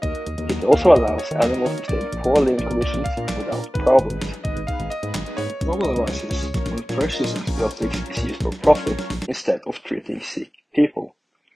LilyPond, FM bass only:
\new Staff \with { instrumentName = "FM bass" } { \clef bass \time 4/4 \key bes \phrygian \tempo 4 = 129 ees,16 r16 ees,16 ees,16 ees,16 r16 ees,16 ees,16 r16 ees,16 r16 ees16 ees,16 r16 ees16 r16 | bes,,16 r16 bes,,16 bes,,16 bes,,16 r16 bes,,16 bes,,16 r16 bes,,16 r16 bes,16 bes,,16 r16 bes,16 r16 | aes,,16 r16 aes,,16 aes,,16 aes,,16 r16 aes,,16 aes,,16 r16 aes,,16 r16 aes,16 aes,,16 r16 aes,16 r16 | des,16 r16 des,16 des,16 des,16 r16 des,16 des,16 bes,,16 bes,,16 r16 bes,16 bes,,16 r16 bes,16 r16 |
bes,,16 bes,,16 r16 bes,,16 bes,,16 r16 bes,16 r16 bes,,16 r16 bes,,16 r16 bes,,16 r16 bes,,16 r16 | }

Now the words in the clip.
It also allows animals to stay in poor living conditions without problems. The problem arises when precious antibiotics is used for profit instead of treating sick people.